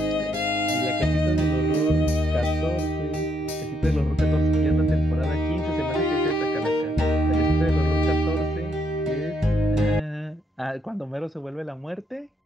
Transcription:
0.00 0.99 G#1 medium
0.00 1.11 G#2 loud
0.00 1.10 C4 medium
0.00 0.68 D#4 medium
0.00 0.32 G#4 medium
0.00 0.31 D#5 loud
0.33 1.10 G#4 medium
0.33 1.04 F5 loud
0.33 tambourine soft
0.68 2.07 D#4 medium
0.68 tambourine medium
1.02 1.69 D#2 medium
1.02 1.37 D#3 medium
1.02 1.37 D#5 loud
1.38 4.18 D#3 loud
1.38 2.42 G4 medium
1.38 3.44 D#5 medium
1.38 tambourine soft
1.74 3.82 A#3 medium
1.74 tambourine medium
1.90 2.06 D#2 medium
2.07 3.78 D#2 medium
2.07 2.78 D#4 medium
2.07 tambourine medium
2.43 3.13 G4 medium
2.43 tambourine soft
2.78 3.48 D#4 medium
2.78 tambourine soft
3.13 4.19 G4 medium
3.13 tambourine soft
3.48 4.88 D#4 medium
3.48 tambourine medium
3.83 4.15 D2 medium
3.83 4.53 A#3 medium
3.83 tambourine soft
4.18 4.67 D#2 loud
4.18 6.98 D#3 loud
4.18 5.22 G4 medium
4.53 6.61 A#3 medium
4.71 4.87 D#2 medium
4.88 6.94 D#2 medium
4.88 5.58 D#4 medium
5.23 5.57 D#4 medium
5.23 5.92 G4 medium
5.58 6.27 D#4 medium
5.58 5.97 D#4 medium
5.94 6.32 F4 loud
5.94 6.98 G4 medium
6.28 7.68 D#4 medium
6.28 6.64 G4 loud
6.62 7.32 A#3 medium
6.62 6.80 A#4 loud
6.97 7.46 D#2 loud
6.97 10.00 D#3 loud
6.97 8.02 G4 medium
6.97 7.14 A#4 loud
7.33 9.50 A#3 medium
7.33 7.66 G4 medium
7.50 7.66 D#2 loud
7.67 9.39 D#2 loud
7.67 8.36 D#4 medium
7.67 8.69 G4 loud
8.03 8.71 G4 medium
8.37 9.06 D#4 medium
8.72 9.50 G4 medium
9.06 10.00 D#4 medium
9.42 10.00 G#1 loud
9.42 9.76 G#2 medium
9.77 10.00 G#2 loud
9.77 10.00 G#4 medium

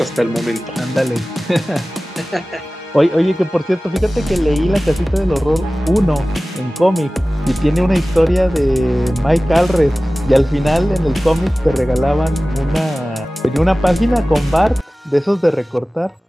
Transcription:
0.00 3.92 D#3 medium
0.00 3.92 G#3 medium
0.00 3.92 D#4 medium
0.00 0.73 G#4 medium
0.00 3.92 G#5 medium
0.16 closed hi-hat medium
0.36 snare medium
0.36 closed hi-hat medium
0.56 open hi-hat medium
0.76 3.93 A#4 medium
0.76 snare medium
0.76 closed hi-hat medium
0.96 snare medium
1.07 closed hi-hat soft
1.16 snare medium
1.16 closed hi-hat medium
1.36 snare medium
1.36 closed hi-hat medium
1.56 snare medium
1.56 closed hi-hat medium
1.76 snare medium
1.76 closed hi-hat medium
1.96 snare medium
1.96 closed hi-hat medium
2.16 snare medium
2.16 open hi-hat medium
3.96 4.35 G#1 medium
3.96 14.81 D#3 medium
3.96 14.81 G#3 medium
3.96 14.81 D#4 medium
3.96 14.81 G#4 medium
3.96 10.34 G#5 medium
3.96 kick loud
3.96 closed hi-hat medium
3.96 crash loud
4.27 snare soft
4.27 closed hi-hat medium
4.36 4.75 G#1 loud
4.36 closed hi-hat medium
4.56 closed hi-hat medium
4.76 4.95 G#1 loud
4.76 snare loud
4.76 clap medium
4.76 closed hi-hat medium
4.96 5.55 B1 loud
4.96 closed hi-hat medium
5.07 kick loud
5.16 closed hi-hat medium
5.36 kick medium
5.36 open hi-hat medium
5.56 5.95 B1 loud
5.56 closed hi-hat medium
5.87 closed hi-hat medium
5.96 6.35 G#1 loud
5.96 closed hi-hat medium
6.16 closed hi-hat medium
6.36 snare loud
6.36 clap medium
6.36 closed hi-hat medium
6.56 closed hi-hat medium
6.76 closed hi-hat medium
6.96 open hi-hat medium
7.16 7.55 G#1 medium
7.16 kick loud
7.16 closed hi-hat medium
7.47 snare soft
7.47 closed hi-hat medium
7.56 7.95 G#1 loud
7.56 closed hi-hat medium
7.76 closed hi-hat medium
7.96 8.15 G#1 loud
7.96 snare loud
7.96 clap medium
7.96 closed hi-hat medium
8.16 8.74 B1 loud
8.16 closed hi-hat medium
8.27 kick loud
8.36 closed hi-hat medium
8.56 kick medium
8.56 open hi-hat medium
8.76 9.15 B1 medium
8.76 closed hi-hat medium
9.07 closed hi-hat soft
9.16 9.55 G#1 loud
9.16 closed hi-hat medium
9.36 closed hi-hat medium
9.56 9.85 A#1 loud
9.56 snare loud
9.56 clap medium
9.56 closed hi-hat medium
9.76 closed hi-hat soft
9.87 10.25 A#1 loud
9.96 closed hi-hat medium
10.16 open hi-hat medium
10.27 10.35 G#1 loud
10.36 10.75 G#1 loud
10.36 14.81 C#5 medium
10.36 kick loud
10.36 closed hi-hat medium
10.67 snare soft
10.67 closed hi-hat medium
10.76 11.14 G#1 loud
10.76 closed hi-hat medium
10.96 closed hi-hat medium
11.16 11.35 G#1 loud
11.16 snare loud
11.16 clap medium
11.16 closed hi-hat medium
11.36 11.77 B1 medium
11.36 closed hi-hat medium
11.47 kick loud
11.56 closed hi-hat medium
11.76 11.95 A#1 medium
11.76 kick medium
11.76 open hi-hat loud
11.96 12.34 B1 medium
11.96 closed hi-hat medium
12.27 closed hi-hat medium
12.36 12.75 G#1 loud
12.36 closed hi-hat medium
12.56 closed hi-hat medium
12.76 snare loud
12.76 clap medium
12.76 closed hi-hat medium
12.96 closed hi-hat medium
13.16 closed hi-hat medium
13.36 open hi-hat loud
13.56 13.95 G#1 medium
13.56 kick loud
13.56 closed hi-hat medium
13.87 snare soft
13.87 closed hi-hat medium
13.96 14.35 G#1 loud
13.96 closed hi-hat medium
14.16 closed hi-hat medium
14.36 14.55 G#1 loud
14.36 snare loud
14.36 clap medium
14.36 closed hi-hat medium
14.56 14.81 B1 loud
14.56 closed hi-hat medium
14.67 kick loud
14.76 closed hi-hat medium

